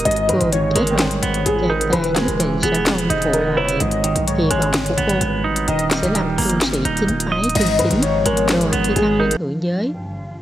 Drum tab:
CC |--------------------------------|--------------------------------|--------------------------------|--------------------------------|
HH |xxx-x-x-x---x-x-x-x-x-x-x-----x-|x-x-x-x-x---x-x-x-x-x-x-x-----x-|x-x-x-x-x---x-x-x-x-x-x-x-----x-|x-x-x-x-x---o-x-x-x-x-x-x-x---xx|
CP |----------------x---------------|----x-----------x---------------|----------------x---------------|----x-----------x---------------|
SD |----------------o---------------|----o-----------o---------------|----------------o---------------|----o-----------o---------------|

CC |x-------------------------------|
HH |xxx-x-x-x---x-x-x-x-x-x-x-----x-|
CP |----------------x---------------|
SD |----------------o---------------|